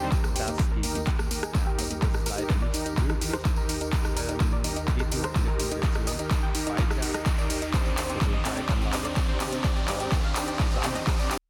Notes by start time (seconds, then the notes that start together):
Already playing: swell
0.00 D#2 G3 C4 D4 D#4 G4 C5
0.12 D#2 D#3 D#4 G4 A#4, kick, clap, closed hi-hat, tambourine, riser
0.24 A#3, cross-stick, tambourine
0.36 G4, open hi-hat, tambourine
0.47 A#3 D#4 G4 A#4, closed hi-hat, tambourine
0.59 kick, clap, closed hi-hat, tambourine
0.72 A#4
0.83 A#3 D#4 G4 A#4, open hi-hat, tambourine
0.95 A#3, closed hi-hat, tambourine
1.07 G4, kick, clap, closed hi-hat, tambourine
1.19 A#3, cross-stick, tambourine
1.31 A#3 D#4 G4 A#4, open hi-hat, tambourine
1.43 G#4, cross-stick, closed hi-hat, tambourine
1.55 A#3, kick, clap, closed hi-hat, tambourine
1.67 D#4 G4 A#4
1.79 A#3, open hi-hat, tambourine
1.90 A#3, closed hi-hat, tambourine
2.02 D#4 G4 A#4, kick, clap, closed hi-hat, tambourine
2.14 D#4, cross-stick, tambourine
2.26 A#4, open hi-hat, tambourine
2.38 D#4 G4 A#4, closed hi-hat, tambourine
2.50 kick, clap, closed hi-hat, tambourine
2.62 D5
2.74 D#4 G4 A#4, open hi-hat, tambourine
2.86 D#4, closed hi-hat, tambourine
2.98 A#4, kick, clap, closed hi-hat, tambourine
3.09 D#4, cross-stick, tambourine
3.21 D#4 G4 A#4, open hi-hat, tambourine
3.33 C5, cross-stick, closed hi-hat
3.45 D#4, kick, clap, closed hi-hat, tambourine
3.56 D#4 G4 A#4, tambourine
3.69 D#4, open hi-hat, tambourine
3.81 D#4, closed hi-hat, tambourine
3.93 G4 A#4, kick, clap, closed hi-hat, tambourine
4.05 D#4, cross-stick, tambourine
4.17 A#4, open hi-hat, tambourine
4.29 D#4 G4 A#4, closed hi-hat, tambourine
4.40 D#4, kick, clap, closed hi-hat, tambourine
4.53 D5
4.64 D#4 G4 A#4, open hi-hat, tambourine
4.76 D#4, closed hi-hat, tambourine
4.88 A#4, kick, clap, closed hi-hat, tambourine
4.99 D#4, cross-stick, tambourine
5.11 D#4 G4 A#4, open hi-hat, tambourine
5.24 C5, cross-stick, closed hi-hat, tambourine
5.36 D#4, kick, clap, closed hi-hat, tambourine
5.48 D#4 G4 A#4
5.59 D#4, open hi-hat, tambourine
5.71 D#4, closed hi-hat, tambourine
5.83 D#4 G4 A#4 D#5, kick, clap, closed hi-hat, tambourine
5.95 D#4, cross-stick, tambourine
6.07 D#5, open hi-hat, tambourine
6.19 D#4 G4 A#4, closed hi-hat, tambourine
6.31 D#4, kick, clap, closed hi-hat, tambourine
6.43 G5
6.55 D#4 G4 A#4, open hi-hat, tambourine
6.67 D#4, closed hi-hat, tambourine
6.78 F5, kick, clap, closed hi-hat, tambourine
6.91 D#4, cross-stick, tambourine
7.02 D#4 G4 A#4, open hi-hat, tambourine
7.14 D#5, cross-stick, closed hi-hat, tambourine
7.26 D#4, kick, clap, closed hi-hat, tambourine
7.38 D#4 G4 A#4 D5, tambourine
7.50 D#4, open hi-hat, tambourine
7.62 D#4, closed hi-hat, tambourine
7.74 C4 D4 D#4 G4 C5 D5, kick, clap, closed hi-hat, tambourine
7.86 C4, tambourine
7.98 C5, clap, open hi-hat, tambourine
8.10 C4 D4 D#4 G4 D5, closed hi-hat, tambourine
8.21 C4, kick, clap, closed hi-hat, tambourine
8.34 D#5
8.45 C4 D4 D#4 G4 D5, clap, open hi-hat, tambourine
8.57 C4, closed hi-hat, tambourine
8.69 C5, kick, clap, closed hi-hat, tambourine
8.81 C4, tambourine
8.93 C4 D4 D#4 G4 C5, clap, open hi-hat, tambourine
9.05 D5, closed hi-hat, tambourine
9.16 C4, kick, clap, closed hi-hat, tambourine
9.29 C4 D4 D#4 G4 C5 D5
9.40 C4, clap, open hi-hat, tambourine
9.52 C4, closed hi-hat, tambourine
9.64 C4 D4 D#4 G4 D5, kick, clap, closed hi-hat, tambourine
9.76 G4, tambourine
9.88 D5, clap, open hi-hat, tambourine
10.00 C4 D4 D#4 G4 D5, closed hi-hat, tambourine
10.12 G4, kick, clap, closed hi-hat, tambourine
10.24 F5
10.36 C4 D4 D#4 G4 D5, clap, open hi-hat, tambourine
10.48 G4, closed hi-hat, tambourine
10.60 D5, kick, clap, closed hi-hat, tambourine
10.72 G4, tambourine
10.83 C4 D4 D#4 G4 C5, clap, open hi-hat, tambourine
10.95 D#5, closed hi-hat, tambourine
11.07 G4, kick, clap, closed hi-hat, tambourine
11.19 C4 D4 D#4 G4 D5, tambourine
11.31 G4, clap, open hi-hat, tambourine